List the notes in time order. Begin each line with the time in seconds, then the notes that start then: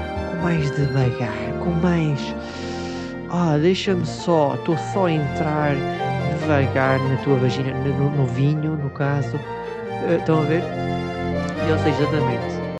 Already playing: G3 C4 D#4 G4 C5 G5 G6
0.16 D#2 G3 D#4 G4 C5 A5
0.37 D#2 G3 D#4 G4 C5 A#5
0.58 D#2 G3 D#4 G4 C5 C6
0.79 D#2 G3 C4 D#4 G4 C5 F6
1.00 D#2 G3 D#4 G4 C5 D#6
1.22 D#2 F3 A3 D#4 F4 A4 C5 D#5 F6
1.44 F5
1.66 C4 G5
1.88 A5
2.00 G5
2.09 D2 F3 A#3 D4 F4 A#4 D5 A#5
2.31 A5
2.44 G5
2.53 F1 F2 F3 A#3 C4 F4 A#4 C5 G5
2.98 F3 A#3 F4 A#4 C5 F5
3.42 F3 A3 F4 A4 C5
3.85 A#1 A#2 D3 A#3 D4 D5
4.07 F3 A#3 F4 D5 F5
4.18 A3 A4 A5
4.28 A#1 A#2 A#3 A#4 D5 A#5
4.49 A3 A#3 A4 D5 A5
4.71 A#1 A#2 G3 A#3 G4 A#4 D5 G5
4.93 F3 A#3 F4 D5 F5
5.03 G3 G4 G5
5.14 F1 F2 F3 A3 F4 C5 F5
5.35 A3 C5
5.46 D#3 D#4 D#5
5.56 F1 F2 F3 A3 F4 C5 D5 F5
5.78 A3 C5
5.98 F1 F2 G3 A3 G4 C5 G5
6.19 F3 A3 F4 C5 F5
6.40 G1 G2 D#3 A#3 D#4 A#4 D#5
6.61 G3 A#3 G4 D#5 G5
6.72 A#3 A#4 A#5
6.83 G1 G2 A#3 C4 C5 D#5 C6
7.04 A#3 A#4 D#5 A#5
7.15 A3 A4 A5
7.25 G1 G2 G3 A#3 G4 A#4 D#5 G5
7.48 A#3 D#5
7.58 D#3 D#4 D#5
7.69 F1 F2 G3 A#3 G4 D5 G5
7.91 A#3 D5
8.12 F1 F2 F3 A#3 F4 A#4 D5 F5
8.34 A#3 D5
8.46 D#5
8.56 F1 F2 A3 C5 F5
8.78 A3 C5 D#5
8.99 A#1 A#2 D3 A#3 D4 A#4 D5
9.20 F3 F4 F5
9.32 A3 A4 A5
9.42 A#1 A#2 A#3 G4 A#4 A#5
9.64 A3 A4 A5
9.85 A#1 A#2 G3 F4 G4 G5
10.07 F3 F4 F5
10.18 G3 G4 G5
10.28 F1 F2 F3 C4 F4 A4 F5
10.60 D#3 D#4 D#5
10.71 F1 F2 F3 C4 F4 A4 F5
11.14 F1 F2 A4
11.34 D3 D4 D5
11.55 G1 G2 D#3 D#4 G4 A#4 D#5
11.77 G3 G4 G5
11.86 A#3 A#4 A#5
11.97 F1 F2 C4 D4 A#4 C5 C6
12.18 A#3 A#4 A#5
12.29 G3 G4 G5
12.39 F1 F2 F3 D#4 F4 A4 F5
12.61 D3 D4 D5
12.73 C3 C4 C5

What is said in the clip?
com mais devagar, com mais ah, deixa-me só, estou só a entrar devagar na tua vagina, no, no vinho, no caso. Uh, estão a ver? E ou seja, exatamente.